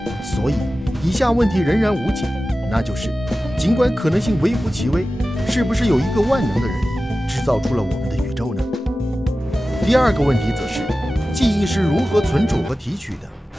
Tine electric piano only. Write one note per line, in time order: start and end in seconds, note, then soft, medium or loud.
0.00 0.33 G3 medium
0.00 0.35 D4 medium
0.00 0.35 F4 medium
0.00 0.33 B4 medium
0.33 1.19 G3 medium
0.33 1.20 C4 medium
0.33 1.20 E4 medium
0.33 1.20 B4 medium
1.41 1.89 G3 medium
1.41 1.89 C4 medium
1.41 1.89 E4 medium
1.41 1.89 B4 medium
2.08 2.56 G3 medium
2.08 2.56 C4 medium
2.08 2.56 E4 medium
2.08 2.57 B4 medium
2.76 3.34 F#3 medium
2.76 3.34 B3 medium
2.76 3.34 D#4 medium
2.76 3.34 A4 medium
3.57 4.34 F#3 medium
3.57 4.34 B3 medium
3.57 4.34 D#4 medium
3.57 4.34 A4 medium
4.79 4.89 F#3 medium
4.79 4.89 B3 medium
4.79 4.89 D#4 medium
4.79 4.89 A4 medium
4.93 5.22 G3 medium
4.93 5.22 B3 medium
4.93 5.22 F#4 medium
4.93 5.22 A4 medium
5.33 5.53 G3 medium
5.33 5.53 B3 medium
5.33 5.53 F#4 medium
5.33 5.53 A4 medium
5.61 5.89 G3 medium
5.61 5.90 B3 medium
5.61 5.90 F#4 medium
5.61 5.90 A4 medium
6.01 6.30 G3 medium
6.01 6.30 B3 medium
6.01 6.30 F#4 medium
6.01 6.31 A4 medium
6.42 6.61 G3 medium
6.42 6.61 B3 medium
6.42 6.62 F#4 medium
6.42 6.62 A4 medium
6.70 6.83 G3 medium
6.70 6.83 B3 medium
6.70 6.84 F#4 medium
6.70 6.84 A4 medium
6.84 7.38 A3 medium
6.84 6.90 B3 medium
6.84 7.38 G4 medium
6.84 7.38 B4 medium
6.91 7.41 C4 medium
7.50 7.69 A3 medium
7.50 7.69 C4 medium
7.50 7.70 G4 medium
7.50 7.70 B4 medium
7.77 8.06 A3 medium
7.77 8.06 C4 medium
7.77 8.06 G4 medium
7.77 8.06 B4 medium
8.17 8.46 A3 medium
8.17 8.46 C4 medium
8.17 8.47 G4 medium
8.17 8.47 B4 medium
8.58 8.78 A3 medium
8.58 8.78 C4 medium
8.58 8.78 G4 medium
8.58 8.78 B4 medium
8.85 9.14 A3 medium
8.85 9.14 C4 medium
8.85 9.15 G4 medium
8.85 9.15 B4 loud
9.26 9.55 A3 medium
9.26 9.55 D#4 medium
9.26 9.56 G4 medium
9.26 9.56 C5 medium
9.67 9.86 A3 medium
9.67 9.86 D#4 medium
9.67 9.87 G4 medium
9.67 9.87 C5 medium
9.94 10.23 A3 medium
9.94 10.23 D#4 medium
9.94 10.23 G4 medium
9.94 10.23 C5 medium
10.33 10.63 A3 medium
10.33 10.63 D#4 medium
10.33 10.63 G4 medium
10.33 10.63 C5 medium
10.75 10.94 A3 medium
10.75 10.94 D#4 medium
10.75 10.95 G4 medium
10.75 10.95 C5 medium
11.02 11.31 A3 medium
11.02 11.31 D#4 medium
11.02 11.31 G4 medium
11.02 11.31 C5 medium
11.42 11.71 A3 medium
11.42 11.71 F#4 medium
11.42 11.71 G4 medium
11.42 11.72 D5 medium
11.83 12.02 A3 medium
11.83 12.03 F#4 medium
11.83 12.03 G4 medium
11.83 12.03 D5 medium
12.10 12.39 A3 medium
12.10 12.39 F#4 medium
12.10 12.39 G4 medium
12.10 12.39 D5 loud
12.50 12.68 A3 medium
12.50 12.68 F#4 medium
12.50 12.68 G4 medium
12.50 12.68 D5 medium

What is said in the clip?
所以，以下问题仍然无解，那就是。尽管可能性微乎其微，是不是有一个万能的人制造出了我们的宇宙呢？第二个问题则是，记忆是如何存储和提取的？